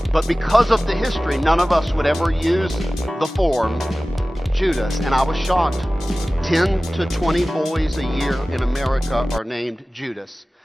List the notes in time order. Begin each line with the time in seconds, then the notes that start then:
Already playing: E3 D4 G4 F#5
0.05 E1, kick
0.22 closed hi-hat
0.33 E1
0.50 closed hi-hat
0.55 cross-stick
0.60 snare
0.77 closed hi-hat
0.87 G3 D4 E4 F#4
1.05 closed hi-hat
1.15 B1 G3 D4 E4 F#4
1.31 closed hi-hat
1.43 G1 G3 D4 E4 G4, kick
1.59 closed hi-hat
1.70 snare
1.87 E2, kick, cross-stick
1.98 G3 D4 E4 F#4
2.15 closed hi-hat
2.25 kick
2.42 closed hi-hat
2.70 A1, cross-stick, closed hi-hat
2.80 E1, snare
2.97 B1, closed hi-hat
3.08 G3 D4 E4 F#4
3.25 cross-stick, closed hi-hat
3.35 kick
3.53 closed hi-hat
3.63 D2 G3 D4 E4 F#4
3.80 G3 D4 E4 F#4, closed hi-hat
3.91 snare
4.08 E1
4.18 G3 D4 E4 F#4, kick
4.35 E1, cross-stick
4.46 E1 A4, kick
4.73 E1, closed hi-hat
4.90 cross-stick, closed hi-hat
5.01 snare
5.18 closed hi-hat
5.28 G3 D4 E4 F#4
5.45 closed hi-hat
5.56 B1 G3 D4 E4 F#4
5.72 closed hi-hat
5.83 G1 G3 D4 E4 G4, kick
6.00 closed hi-hat
6.07 snare, closed hi-hat
6.11 closed hi-hat
6.16 closed hi-hat
6.20 closed hi-hat
6.27 E2, kick, cross-stick
6.38 G3 D4 E4 F#4
6.55 closed hi-hat
6.66 kick
6.83 closed hi-hat
7.10 A1, cross-stick, closed hi-hat
7.21 E1, snare
7.27 snare
7.31 snare
7.38 B1, snare, closed hi-hat
7.45 G3 D4 E4 F#4, snare
7.65 cross-stick, closed hi-hat
7.76 B1, kick
7.93 closed hi-hat
8.03 G1 G3 D4 E4 F#4
8.20 G3 D4 E4 F#4, closed hi-hat
8.31 snare
8.48 E2
8.58 E1 G3 D4 E4 F#4, kick
8.75 cross-stick, closed hi-hat
8.86 E1, kick
9.02 closed hi-hat
9.13 E1
9.30 cross-stick, closed hi-hat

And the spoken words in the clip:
But because of the history, none of us would ever use the form Judas, and I was shocked. 10 to 20 boys a year in America are named Judas.